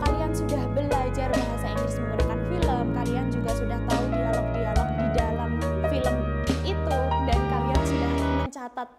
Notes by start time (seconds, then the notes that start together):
Already playing: G#3 G#4
0.04 G#1 E3 B3 C#4 D#4 G#4, kick, closed hi-hat
0.49 closed hi-hat
0.91 F#1 B4, closed hi-hat
1.26 D5
1.33 G#1 D#5, snare, closed hi-hat
1.76 C#5, closed hi-hat
2.18 A1 E3 B3 D#4 B4, kick, closed hi-hat
2.61 A#1 E3 G#3 C#4 A#4, kick, closed hi-hat
3.06 closed hi-hat
3.47 G#1 C#5, closed hi-hat
3.90 A#1 E3 G#3 C#4 D#5, snare, closed hi-hat
4.12 E5
4.33 D#5, closed hi-hat
4.54 E5
4.76 D2 F#5, kick, closed hi-hat
4.98 E5
5.17 D#2 G3 A#3 D#4 D#5, kick, closed hi-hat
5.61 C#5, closed hi-hat
5.84 D#5
6.04 C#2 D#5, closed hi-hat
6.47 D#2, snare, closed hi-hat
6.91 G5, closed hi-hat
7.11 A#5
7.33 D2 G4, kick, closed hi-hat
7.73 D#2 D#3 G3 C#4 D#4 E4 G4 D#5 E5 A#5 C#6, kick, crash
7.78 C#4 G4 A#4
8.18 B4, closed hi-hat